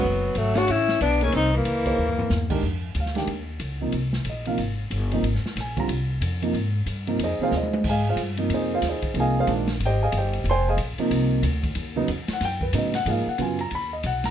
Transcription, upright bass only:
0.03 0.35 F#1 medium
0.36 0.67 G#1 medium
0.69 1.00 A1 medium
1.01 1.32 B1 medium
1.33 1.65 C2 medium
1.66 1.97 C#2 medium
1.98 2.30 D#2 medium
2.30 2.62 E2 medium
2.63 2.94 F2 medium
2.95 3.26 D2 medium
3.27 3.59 D#2 medium
3.60 3.92 C#2 medium
3.93 4.24 C2 medium
4.25 4.57 A#1 medium
4.58 4.90 G#1 medium
4.91 5.22 G1 medium
5.23 5.42 G#1 medium
5.44 muted upright bass stroke soft
5.56 5.87 A#1 medium
5.88 6.20 C2 medium
6.21 6.53 F2 medium
6.53 6.85 G#2 medium
6.86 7.18 G2 medium
7.19 7.38 F2 medium
7.39 muted upright bass stroke soft
7.52 7.84 D#2 medium
7.84 8.16 G#2 medium
8.16 8.48 G2 medium
8.49 8.81 F2 medium
8.82 9.01 D#2 medium
9.02 muted upright bass stroke soft
9.14 9.46 C2 medium
9.47 9.79 A#1 medium
9.80 10.12 G#1 medium
10.12 10.43 G1 medium
10.44 10.76 F1 medium
10.77 10.97 A#1 medium
10.98 muted upright bass stroke soft
11.10 11.42 C2 medium
11.42 11.75 D2 medium
11.75 12.07 D#2 medium
12.08 12.27 E2 medium
12.28 muted upright bass stroke soft
12.41 12.73 F#2 medium
12.73 13.05 A2 medium
13.06 13.25 G#2 medium
13.27 muted upright bass stroke soft
13.39 13.70 F#2 medium
13.71 14.03 D#2 medium
14.04 14.30 B1 medium

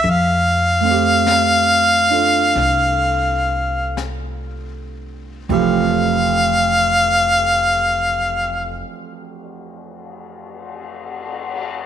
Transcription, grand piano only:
0.80 5.48 A3 soft
0.80 5.50 C4 soft
0.91 5.50 G4 medium
2.10 5.49 D4 soft
2.10 5.50 F4 soft
2.10 5.50 A4 soft
5.49 8.84 F2 medium
5.49 8.87 E3 medium
5.49 8.85 F3 medium
5.49 8.86 A3 medium
5.49 8.87 G4 medium

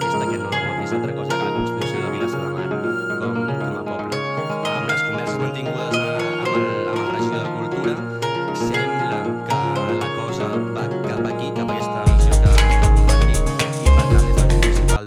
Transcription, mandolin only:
0.01 0.49 A#4 medium
0.52 1.32 G#4 medium
1.30 1.78 A#4 medium
1.81 2.54 C#5 medium
4.12 4.65 C#5 medium
4.65 4.91 D#5 medium
4.89 5.88 F5 medium
5.93 6.19 D#5 medium
6.19 6.45 C#5 medium
6.45 6.96 C5 medium
6.96 7.68 A#4 medium
8.22 8.75 A#4 medium
8.74 9.53 G#4 medium
9.50 9.75 A#4 medium
9.76 10.01 C5 medium
10.01 10.74 C#5 medium
12.58 13.06 G#4 medium
13.09 13.86 C#5 loud
13.86 14.89 C5 loud
14.89 14.96 A#4 medium

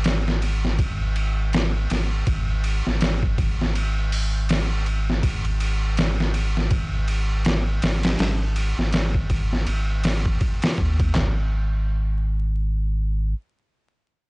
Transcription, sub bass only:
0.00 1.87 G#1 loud
1.91 2.24 G#1 medium
2.27 2.82 G#1 loud
2.87 5.21 G#1 medium
5.23 7.80 G#1 loud
7.82 8.16 G#1 medium
8.19 8.74 G#1 loud
8.78 9.66 G#1 medium
9.67 10.38 G#1 medium
10.78 11.12 D#2 loud
11.15 13.34 G#1 loud

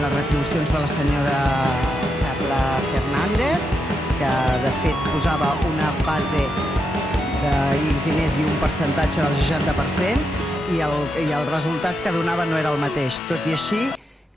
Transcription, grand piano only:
0.14 0.29 A1 medium
0.31 0.48 A1 medium
0.51 0.67 A1 medium
0.70 0.86 E1 medium
0.90 1.06 E2 medium
1.08 1.24 C#2 medium
1.27 1.43 D#2 medium
1.45 1.62 E1 medium
1.64 1.80 E1 medium
1.83 2.00 B1 medium
2.04 2.20 E2 medium
2.21 2.38 E1 medium
2.41 2.57 C#2 medium
2.59 2.75 E1 medium
2.79 2.95 C#1 medium
2.97 3.13 B0 loud
3.16 3.33 E1 medium
3.35 3.51 E1 medium
3.54 3.70 E1 loud
3.72 3.89 E1 loud
3.91 4.08 E2 medium
4.10 4.27 E1 medium
4.30 4.46 G#1 medium
4.49 4.65 F#1 loud
4.68 4.84 F#1 medium
4.87 5.03 C#2 loud
5.07 5.23 F#2 medium
5.24 5.41 F#1 medium
5.45 5.61 E2 medium
5.62 5.79 F#1 medium
5.83 5.99 E1 medium
6.00 6.17 C#1 medium
6.19 6.36 F#1 medium
6.38 6.55 F#1 medium
6.58 6.74 F#1 medium
6.76 6.92 F#1 medium
6.95 7.11 F#2 medium
7.14 7.30 F#1 medium
7.33 7.49 B1 medium
7.52 7.71 F#1 loud
7.71 7.89 E2 medium
7.90 8.08 F#1 medium
8.10 8.26 F#1 medium
8.28 8.46 F#1 loud
8.48 8.66 F#1 medium
8.66 9.02 F#2 medium
9.03 9.21 F#1 loud
9.21 9.40 E2 medium
9.41 9.56 F#1 loud
9.58 9.77 F#1 medium
9.78 9.93 F#1 loud
9.94 10.14 F#1 medium
10.16 10.52 F#2 loud

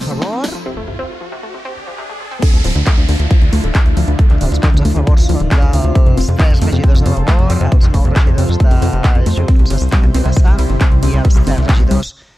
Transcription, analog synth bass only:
2.53 2.61 D2 medium
2.64 2.72 D1 loud
2.75 2.83 D2 medium
2.98 3.05 D2 medium
3.09 3.16 D2 loud
3.20 3.27 D2 medium
3.42 3.49 D2 medium
3.53 3.60 D2 loud
3.64 3.71 D1 medium
3.86 3.93 D2 medium
3.97 4.04 D2 loud
4.08 4.16 D2 medium
4.30 4.38 D2 medium
4.41 4.49 D1 loud
4.52 4.60 D2 medium
4.74 4.82 D2 medium
4.85 4.93 D2 loud
4.96 5.04 D2 medium
5.18 5.26 D2 medium
5.29 5.37 D2 loud
5.40 5.48 D1 medium
5.62 5.70 D2 medium
5.73 5.81 D2 loud
5.84 5.92 D2 medium
6.06 6.14 F2 medium
6.17 6.25 F1 loud
6.28 6.36 F2 medium
6.51 6.58 F2 medium
6.62 6.69 F2 loud
6.73 6.80 F2 medium
6.95 7.02 F2 medium
7.06 7.13 F2 loud
7.17 7.24 F1 medium
7.39 7.46 F2 medium
7.50 7.57 F2 loud
7.61 7.68 F2 loud
7.83 7.91 F2 medium
7.94 8.02 F1 loud
8.05 8.13 F2 medium
8.27 8.35 F2 medium
8.38 8.46 F2 loud
8.49 8.57 F2 medium
8.71 8.79 F2 medium
8.82 8.90 F2 loud
8.93 9.01 F1 medium
9.15 9.23 F2 medium
9.26 9.34 F2 loud
9.37 9.45 F2 medium
9.59 9.67 C2 medium
9.70 9.78 G1 loud
9.81 9.89 C2 medium
10.03 10.11 C2 medium
10.14 10.22 C2 loud
10.25 10.33 C2 medium
10.48 10.55 C2 medium
10.59 10.66 C2 loud
10.70 10.77 G1 medium
10.92 10.99 C2 medium
11.03 11.10 C2 loud
11.14 11.21 C2 medium
11.36 11.43 C2 medium
11.47 11.54 G1 loud
11.58 11.66 C2 medium
11.80 11.88 C2 medium
11.91 11.99 C2 loud

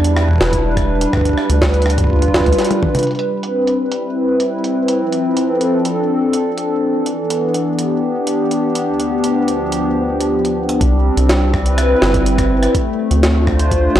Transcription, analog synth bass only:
0.00 0.34 E2 loud
0.41 1.06 E1 medium
1.50 2.27 D2 medium
2.46 2.54 D2 loud
10.81 11.10 C2 medium
11.17 11.95 C2 medium
12.02 12.68 G1 medium
13.11 13.89 D2 medium
13.95 14.00 A1 loud

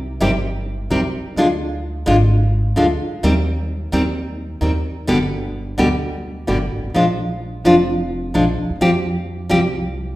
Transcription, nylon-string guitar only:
0.20 0.30 C3 medium
0.20 0.30 D#3 medium
0.20 0.30 G3 loud
0.20 0.30 C4 medium
0.20 0.30 G4 medium
0.90 1.00 C3 medium
0.90 1.00 D#3 medium
0.90 1.00 G3 medium
0.90 1.00 C4 medium
0.90 1.00 G4 medium
1.37 1.46 D3 medium
1.37 1.47 G#3 medium
1.37 1.47 D4 medium
1.37 1.47 F4 medium
2.06 2.15 D3 loud
2.06 2.16 G#3 medium
2.06 2.16 D4 loud
2.06 2.16 F4 loud
2.76 2.85 D3 medium
2.76 2.85 G#3 medium
2.76 2.86 D4 medium
2.76 2.86 F4 loud
3.23 3.32 D#3 medium
3.23 3.32 G3 loud
3.23 3.33 C4 medium
3.92 4.01 D#3 medium
3.92 4.02 G3 loud
3.92 4.02 C4 loud
4.61 4.70 D#3 medium
4.61 4.71 G3 medium
4.61 4.71 C4 medium
5.07 5.17 B2 medium
5.07 5.17 D3 loud
5.07 5.17 G3 medium
5.07 5.17 B3 medium
5.07 5.17 G4 medium
5.78 5.87 B2 medium
5.78 5.87 D3 medium
5.78 5.87 G3 medium
5.78 5.87 B3 loud
5.78 5.88 G4 medium
6.47 6.57 B2 medium
6.47 6.57 D3 medium
6.47 6.57 G3 medium
6.47 6.57 B3 medium
6.47 6.57 G4 medium
6.94 7.04 F3 medium
6.94 7.04 G#3 medium
6.94 7.04 D4 medium
6.94 7.04 F4 medium
7.65 7.74 F3 medium
7.65 7.74 G#3 medium
7.65 7.74 D4 loud
7.65 7.75 F4 medium
8.34 8.43 F3 medium
8.34 8.43 G#3 medium
8.34 8.44 D4 medium
8.34 8.44 F4 medium
8.81 8.90 F3 medium
8.81 8.90 G3 medium
8.81 8.90 C4 medium
8.81 8.90 G4 loud
9.49 9.59 F3 medium
9.49 9.59 G3 loud
9.49 9.59 C4 loud
9.49 9.59 G4 loud

